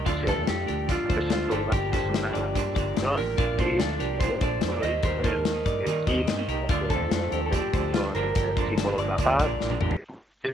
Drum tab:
HH |x-x-x-x-x-x-x-x-|x-x-x-x-x-x-x-o-|x-x-x-x-x-x-x-x-|x-x-x-x-x-x-x-x-|
SD |----o-------o---|----o-------o---|----o-------o---|----o-------o---|
T1 |----------------|----------------|----------------|----------------|
T2 |----------------|----------------|----------------|----------------|
FT |----------------|----------------|----------------|----------------|
BD |o-o-----o-o-----|o-o-----o-o-----|o-o-----o-o-----|o-o---o---o-----|

HH |x-x-x-x-x-x-x-x-|x-x-x-x-x-x-----|
SD |----o-------o---|----o-------o---|
T1 |----------------|-------------o--|
T2 |----------------|--------------o-|
FT |----------------|---------------o|
BD |o-o-----o-o-----|o-o-----o-o-----|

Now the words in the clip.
se presentó durante la semana y, y lo hizo el, el KIL porque puso el, símbolo de la paz, eh,